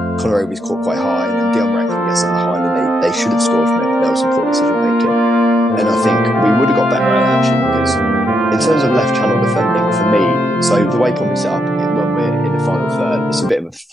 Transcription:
Already playing: bass trombone F2, trombone A3, flugelhorn C5, cornet F5
0.60 trombone A#3, flugelhorn A#4, cornet D5
0.93 trombone C4
1.25 trombone A#3
1.89 trombone F3, flugelhorn A4, cornet C5
2.21 cornet D#5
2.52 trombone C4, flugelhorn A4, cornet F5
2.86 cornet D#5
3.16 trombone A#3, flugelhorn A#4, cornet D5
3.48 trombone A#3
3.80 trombone C4, cornet D5
4.11 cornet C5
4.43 trombone D4, flugelhorn F4, cornet A#4
4.74 trombone A#3
5.07 trombone A#3, cornet D5
5.70 bass trombone A2, trombone A3, flugelhorn F4, cornet C5
6.02 bass trombone A#2, flugelhorn G4
6.34 bass trombone C3, flugelhorn F4, cornet F5
6.98 bass trombone C3, trombone G3, flugelhorn C4, cornet E5
7.30 trombone A#3
7.62 bass trombone E2, trombone C4, flugelhorn G4
7.94 bass trombone G2, trombone A#3
8.26 bass trombone A2, trombone A3, flugelhorn F4, cornet C5
8.59 bass trombone D3, flugelhorn F4
8.91 bass trombone C3, trombone A3, flugelhorn G4
9.24 bass trombone A#2, trombone G3
9.56 bass trombone A2, trombone F3, flugelhorn A4, cornet C5
9.88 bass trombone A2, flugelhorn F4
10.20 bass trombone C3, trombone A3, flugelhorn F4
10.54 bass trombone F3
10.86 bass trombone D3, trombone F3, flugelhorn D4, cornet D5
11.18 bass trombone C3, trombone G3
11.51 bass trombone D3, trombone F3, cornet A4
12.16 bass trombone A#2, trombone D3, cornet A#4
12.48 bass trombone A#2
12.78 bass trombone C3, trombone A3, flugelhorn E4
13.11 bass trombone D3
13.43 bass trombone C3, trombone C4, flugelhorn G4, cornet C5

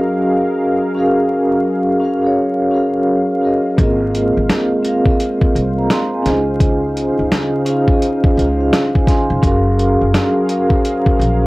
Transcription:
Already playing: analog synth pad F#3 G#4 A#4 F5, vibraphone C#4 F#4 G#4 A#4 D#5 F5
0.95 vibraphone C#4 F#4 G#4 A#4
1.00 vibraphone F5
2.00 vibraphone C#4 F#4 G#4 A#4
2.05 vibraphone F5
2.22 vibraphone C#4 F#4 G#4 A#4
2.26 vibraphone C#5
2.71 vibraphone C#4 F#4 G#4 A#4
2.76 vibraphone F5
3.41 vibraphone C#4 F#4 G#4 A#4
3.46 vibraphone D#5
3.77 upright bass G#1, analog synth pad G#3 C5, vibraphone A#3 F4 G#4, kick, closed hi-hat
3.81 vibraphone C4 A#4 D#5
4.15 closed hi-hat
4.37 upright bass G#1
4.49 snare, closed hi-hat
4.83 vibraphone C4 F4 G#4, closed hi-hat
4.87 vibraphone A#4 F5
5.05 vibraphone C4 F4 G#4 A#4, kick
5.11 vibraphone D#5
5.20 closed hi-hat
5.41 kick
5.55 upright bass C2, closed hi-hat
5.78 vibraphone F5 A#5
5.90 vibraphone F5 C6, snare, closed hi-hat
6.14 vibraphone D#5 G#5
6.23 upright bass C#2, analog synth pad C#3 D#4, vibraphone C#4 D#4 G#4 C5, snare, closed hi-hat
6.28 vibraphone F4 D#5
6.60 kick, closed hi-hat
6.97 closed hi-hat
7.19 upright bass C#2
7.32 snare, closed hi-hat
7.65 vibraphone C#4 F4 G#4 C5, closed hi-hat
7.70 vibraphone F5
7.88 vibraphone C#4 F4 G#4 C5, kick
7.93 vibraphone D#5
8.02 closed hi-hat
8.24 kick
8.35 upright bass C#2, vibraphone C#4 F4 G#4 C5 D#5, closed hi-hat
8.40 vibraphone F5
8.60 vibraphone F5
8.73 vibraphone C5 F5, snare, closed hi-hat
8.95 vibraphone D#5 G#5, kick
9.07 vibraphone F5 G#5 C6, kick, snare, closed hi-hat
9.30 upright bass F1, vibraphone F5 C6
9.42 upright bass F#1, analog synth pad F#3 G#4 A#4 F5, vibraphone C#4 F#4 G#4 A#4, kick, closed hi-hat
9.47 vibraphone F5
9.79 closed hi-hat
10.01 upright bass F#1
10.14 snare, closed hi-hat
10.46 vibraphone C#4 F#4 G#4, closed hi-hat
10.51 vibraphone A#4 F5
10.69 vibraphone C#4 F#4 G#4 A#4, kick
10.73 vibraphone C5
10.85 closed hi-hat
11.06 kick
11.17 upright bass A#1, vibraphone C#4 F#4 G#4 A#4
11.21 vibraphone F5, closed hi-hat

